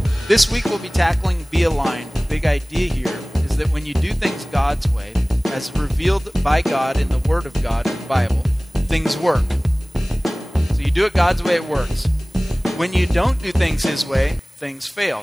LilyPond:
<<
  \new Staff \with { instrumentName = "Synth arpeggio sound" } { \clef bass \time 4/4 \key ees \minor \tempo 4 = 100 ees8 ges8 bes16 r16 ges8 ees8 ges8 bes16 r16 ges8 | ees16 r16 ges8 bes8 ges16 r16 ees8 ges8 bes16 r16 ges8 | cis8 fis8 b16 r16 fis8 cis16 r16 fis8 b8 fis16 r16 | des8 ges8 bes16 r16 ges8 des8 ges8 bes16 r16 ges8 |
ees8 ges8 bes16 r16 ges8 ees8 ges8 bes16 r16 ges8 | ees16 r16 ges8 bes8 ges16 r16 ees8 ges8 bes16 r16 ges8 | }
  \new Staff \with { instrumentName = "Analog synth bass" } { \clef bass \time 4/4 \key ees \minor r8 ees,,16 ees,,16 r8 ees,16 bes,,16 r8 ees,16 ees,,16 r8 ees,,16 ees,,16 | r8 ees,,16 ees,,16 r8 ees,16 bes,,16 r8 ees,16 ees,,16 r8 ees,,16 ees,,16 | r8 b,,16 b,,16 r8 fis,,16 fis,,16 r8 fis,,16 b,,16 r8 b,,16 b,,16 | r8 ges,,16 ges,,16 r8 ges,16 des,16 r8 ges,,16 ges,,16 r8 ges,,16 des,16 |
r8 ees,,16 ees,,16 r8 ees,16 bes,,16 r8 ees,16 ees,,16 r8 ees,,16 ees,,16 | r8 ees,,16 ees,,16 r8 ees,16 bes,,16 r8 ees,16 ees,,16 r8 ees,,16 ees,,16 | }
  \new DrumStaff \with { instrumentName = "Drums" } \drummode { \time 4/4 <cymc hh bd>16 hh16 hh16 hh16 <hh sn>16 hh16 hh16 <hh bd>16 <hh bd>16 hh16 hh16 hh16 <hh sn>16 hh16 hh16 hh16 | <hh bd>16 hh16 hh16 hh16 <hh sn>16 hh16 hh16 hh16 <hh bd>16 hh16 hh16 hh16 <hh sn>16 hh16 <hh bd>16 hh16 | <hh bd>16 hh16 hh16 hh16 <hh sn>16 hh16 hh16 <hh bd>16 <hh bd>16 hh16 hh16 hh16 <hh sn>16 hh16 hh16 hh16 | <hh bd>16 hh16 hh16 hh16 <hh sn>16 hh16 hh16 hh16 <hh bd>16 hh16 hh16 hh16 <hh sn>16 hh16 <hh bd>16 hh16 |
<hh bd>16 hh16 hho16 hh16 <hh sn>16 hh16 hho16 <hh bd>16 <hh bd>16 hh16 hho16 hh16 <hh sn>16 hh16 hho16 hh16 | <hh bd>16 hh16 hho16 hh16 <hh sn>16 hh16 hho16 hh16 <hh bd>16 hh16 hho16 hh16 <hh sn>16 hh16 <hho bd>16 hh16 | }
>>